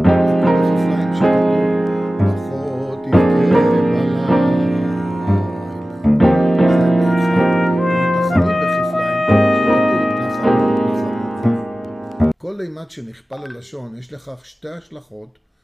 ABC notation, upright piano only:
X:1
M:4/4
L:1/16
Q:"Swing 16ths" 1/4=78
K:Eb
V:1 name="Upright piano"
[F,A,CEG]2 [F,A,CEB]4 [F,A,CEA]6- [F,A,CEA] z3 | [F,B,CDA]2 [F,B,CDB]4 [F,B,CDB]6- [F,B,CDB] z3 | [F,B,CEG]2 [F,B,CE_F=F]4 [F,B,CEG]6- [F,B,CEG] z3 | [A,B,CEG]2 [A,B,CEB]4 [A,B,CEG]6- [A,B,CEG] z3 |]